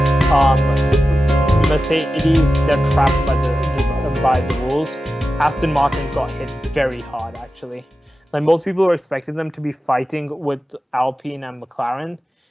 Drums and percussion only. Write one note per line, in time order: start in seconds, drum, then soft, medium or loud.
0.06 closed hi-hat soft
0.06 cabasa soft
0.21 kick loud
0.21 cross-stick medium
0.21 closed hi-hat medium
0.21 cabasa soft
0.41 closed hi-hat soft
0.57 cabasa medium
0.77 closed hi-hat soft
0.77 cabasa soft
0.92 kick loud
0.92 closed hi-hat soft
0.92 cabasa soft
1.28 cabasa medium
1.49 closed hi-hat soft
1.49 mid tom medium
1.49 cabasa soft
1.64 kick medium
1.64 cross-stick medium
1.64 closed hi-hat soft
1.64 cabasa soft
1.84 closed hi-hat soft
1.99 cabasa medium
2.19 closed hi-hat soft
2.19 cabasa soft
2.35 kick loud
2.35 closed hi-hat medium
2.35 cabasa soft
2.55 closed hi-hat soft
2.71 cabasa medium
2.91 closed hi-hat soft
2.91 mid tom medium
2.91 cabasa soft
3.07 kick loud
3.07 cross-stick loud
3.07 closed hi-hat medium
3.07 cabasa soft
3.27 closed hi-hat soft
3.43 cabasa medium
3.63 closed hi-hat soft
3.63 cabasa soft
3.78 kick loud
3.78 closed hi-hat medium
3.78 cabasa soft
4.15 cabasa medium
4.34 closed hi-hat soft
4.34 mid tom medium
4.34 cabasa soft
4.50 kick loud
4.50 cross-stick medium
4.50 closed hi-hat medium
4.50 cabasa soft
4.70 closed hi-hat soft
4.86 cabasa medium
5.06 closed hi-hat soft
5.06 cabasa soft
5.21 kick medium
5.21 closed hi-hat medium
5.21 cabasa soft
5.41 closed hi-hat soft
5.77 closed hi-hat soft
5.77 cabasa medium
5.92 kick loud
5.92 cross-stick medium
5.92 closed hi-hat medium
5.92 cabasa soft
6.12 closed hi-hat soft
6.28 cabasa medium
6.48 closed hi-hat soft
6.48 cabasa soft
6.64 kick loud
6.64 closed hi-hat medium
6.64 cabasa soft
6.91 cabasa medium
6.99 closed hi-hat soft
7.19 closed hi-hat soft
7.19 mid tom medium
7.19 cabasa soft
7.35 kick loud
7.35 cross-stick loud
7.35 closed hi-hat medium
7.35 cabasa soft
7.55 closed hi-hat soft
7.55 cabasa soft
7.71 cabasa medium
7.91 closed hi-hat soft
7.91 cabasa soft
8.06 kick medium
8.06 closed hi-hat medium
8.06 cabasa soft
8.27 closed hi-hat soft
8.27 cabasa soft
8.43 cabasa medium
8.63 closed hi-hat soft
8.63 mid tom medium
8.63 cabasa soft
8.78 kick loud
8.78 cross-stick loud
8.78 closed hi-hat medium
8.78 cabasa soft
8.98 closed hi-hat soft
8.98 cabasa soft
9.14 cabasa medium
9.34 closed hi-hat soft
9.34 cabasa soft
9.37 cabasa soft
9.44 cabasa soft
9.50 cabasa soft
9.56 cabasa soft
9.61 cabasa soft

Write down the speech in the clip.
Um, Mercedes, they're trapped by the by the rules. Aston Martin got hit very hard actually. Like most people were expecting them to be fighting with Alpine and McLaren.